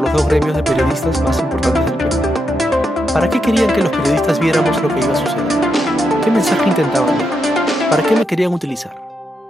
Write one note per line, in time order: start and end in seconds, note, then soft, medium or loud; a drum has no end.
0.00 0.38 D4 medium
0.00 8.12 D5 medium
0.00 8.12 E5 medium
0.00 0.38 A5 medium
0.00 riser medium
0.06 0.15 D2 medium
0.06 0.15 E4 loud
0.06 closed hi-hat soft
0.18 0.27 D2 medium
0.18 0.28 F4 medium
0.18 open hi-hat loud
0.30 0.39 D2 medium
0.30 0.39 A4 medium
0.30 closed hi-hat soft
0.42 0.54 C4 medium
0.42 4.25 C5 medium
0.42 kick loud
0.42 closed hi-hat soft
0.54 0.63 D2 medium
0.54 0.60 D4 medium
0.54 closed hi-hat soft
0.66 0.76 D1 medium
0.66 1.24 C3 medium
0.66 1.24 E3 medium
0.66 1.24 D4 medium
0.66 0.78 E4 loud
0.66 open hi-hat loud
0.79 0.88 D2 medium
0.79 0.90 C4 loud
0.79 closed hi-hat soft
0.90 1.00 D4 medium
0.90 kick loud
0.90 closed hi-hat soft
1.03 1.12 D2 medium
1.03 1.12 E4 medium
1.03 closed hi-hat soft
1.15 1.24 D2 loud
1.15 1.26 C4 medium
1.15 open hi-hat loud
1.27 1.36 D2 medium
1.27 2.57 C3 medium
1.27 2.57 E3 medium
1.27 1.33 C4 medium
1.27 2.57 D4 medium
1.27 closed hi-hat soft
1.39 1.50 E4 medium
1.39 kick loud
1.39 closed hi-hat soft
1.51 1.60 D2 medium
1.51 1.61 C4 medium
1.51 closed hi-hat soft
1.63 1.72 D2 loud
1.63 1.73 C4 loud
1.63 open hi-hat loud
1.75 1.84 D2 medium
1.75 1.81 E4 loud
1.75 closed hi-hat soft
1.87 1.97 C4 medium
1.87 kick loud
1.87 closed hi-hat soft
1.99 2.09 D2 medium
1.99 2.09 D4 loud
1.99 closed hi-hat soft
2.11 2.21 D2 medium
2.11 2.21 E4 medium
2.11 open hi-hat loud
2.24 2.33 D2 medium
2.24 2.33 G4 medium
2.24 closed hi-hat soft
2.35 2.47 C4 medium
2.35 kick loud
2.35 closed hi-hat soft
2.48 2.57 D2 medium
2.48 2.54 D4 medium
2.48 closed hi-hat soft
2.60 2.69 D1 loud
2.60 2.71 E4 loud
2.60 open hi-hat loud
2.72 2.81 D2 medium
2.72 2.83 C4 loud
2.72 closed hi-hat soft
2.84 2.94 D4 medium
2.84 kick loud
2.84 closed hi-hat soft
2.96 3.05 D2 medium
2.96 3.06 E4 medium
2.96 closed hi-hat soft
3.08 3.17 D2 loud
3.08 3.19 C4 medium
3.08 open hi-hat loud
3.20 3.29 D2 medium
3.20 3.26 C4 medium
3.20 closed hi-hat soft
3.32 3.44 E4 medium
3.32 kick loud
3.32 closed hi-hat soft
3.45 3.54 D2 medium
3.45 3.54 C4 medium
3.45 closed hi-hat soft
3.56 3.66 D2 loud
3.56 3.66 C4 loud
3.56 open hi-hat loud
3.69 3.78 D2 medium
3.69 3.74 E4 loud
3.69 closed hi-hat soft
3.81 3.90 C4 medium
3.81 kick loud
3.81 closed hi-hat soft
3.93 4.02 D2 medium
3.93 4.02 D4 loud
3.93 closed hi-hat soft
4.05 4.14 D2 medium
4.05 4.15 E4 medium
4.05 open hi-hat loud
4.17 4.26 D2 medium
4.17 4.27 G4 medium
4.17 closed hi-hat soft
4.29 4.41 D4 medium
4.29 8.12 D4 medium
4.29 8.12 A5 medium
4.29 kick loud
4.29 closed hi-hat soft
4.41 4.50 D2 medium
4.41 4.47 E4 medium
4.41 closed hi-hat soft
4.53 4.63 D1 loud
4.53 5.11 D3 medium
4.53 5.11 F3 medium
4.53 5.11 E4 medium
4.53 4.65 F4 loud
4.53 open hi-hat loud
4.66 4.75 D2 medium
4.66 4.77 D4 loud
4.66 closed hi-hat soft
4.77 4.87 E4 medium
4.77 kick loud
4.77 closed hi-hat soft
4.90 4.99 D2 medium
4.90 4.99 F4 medium
4.90 closed hi-hat soft
5.02 5.11 D2 loud
5.02 5.13 D4 medium
5.02 open hi-hat loud
5.14 5.23 D2 medium
5.14 6.44 D3 medium
5.14 6.44 F3 medium
5.14 5.20 D4 medium
5.14 6.44 E4 medium
5.14 closed hi-hat soft
5.26 5.38 F4 medium
5.26 kick loud
5.26 closed hi-hat soft
5.38 5.47 D2 medium
5.38 5.48 D4 medium
5.38 closed hi-hat soft
5.50 5.59 D2 loud
5.50 5.60 D4 loud
5.50 open hi-hat loud
5.62 5.71 D2 medium
5.62 5.68 F4 loud
5.62 closed hi-hat soft
5.74 5.84 D4 medium
5.74 kick loud
5.74 snare loud
5.74 closed hi-hat soft
5.86 5.96 D2 medium
5.86 5.96 E4 loud
5.86 closed hi-hat soft
5.98 6.08 D2 loud
5.98 6.08 F4 medium
5.98 open hi-hat loud
6.11 6.20 D2 medium
6.11 6.20 A4 medium
6.11 closed hi-hat soft
6.23 6.34 D4 medium
6.23 kick loud
6.23 closed hi-hat soft
6.35 6.44 D2 medium
6.35 6.41 E4 medium
6.35 closed hi-hat soft
6.47 6.56 D1 loud
6.47 6.64 D3 medium
6.47 6.64 F3 medium
6.47 6.64 E4 loud
6.47 6.59 F4 loud
6.47 open hi-hat loud
6.59 6.68 D2 medium
6.59 6.71 D4 loud
6.59 closed hi-hat soft
6.71 6.81 E4 medium
6.71 kick loud
6.71 closed hi-hat soft
6.83 6.92 D2 medium
6.83 6.93 F4 medium
6.83 closed hi-hat soft
6.95 7.05 D2 loud
6.95 7.07 D4 medium
6.95 open hi-hat loud
7.07 7.17 D2 medium
7.07 7.24 D3 medium
7.07 7.24 F3 medium
7.07 7.13 D4 medium
7.07 7.24 E4 medium
7.07 closed hi-hat soft
7.19 7.31 F4 medium
7.19 kick loud
7.19 closed hi-hat soft
7.32 7.41 D2 medium
7.32 7.41 D4 medium
7.32 closed hi-hat soft
7.44 7.53 D2 loud
7.44 7.53 D4 loud
7.44 open hi-hat loud
7.56 7.65 D2 medium
7.56 7.62 F4 loud
7.56 closed hi-hat soft
7.68 7.78 D4 medium
7.68 kick loud
7.68 snare loud
7.68 closed hi-hat soft
7.80 7.89 D2 medium
7.80 7.90 E4 loud
7.80 closed hi-hat soft
7.92 8.01 D2 loud
7.92 8.02 F4 medium
7.92 open hi-hat loud
8.04 8.13 D2 medium
8.04 8.14 A4 medium
8.04 closed hi-hat soft
8.16 8.23 D4 medium
8.16 8.23 A#4 medium
8.16 8.23 D5 medium
8.16 8.23 G5 medium
8.16 kick loud
8.16 closed hi-hat soft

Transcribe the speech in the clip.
los dos gremios de periodistas más importantes del Perú. ¿Para qué querían que los periodistas viéramos lo que iba a suceder? ¿Qué mensaje intentaban dar? ¿Para qué me querían utilizar?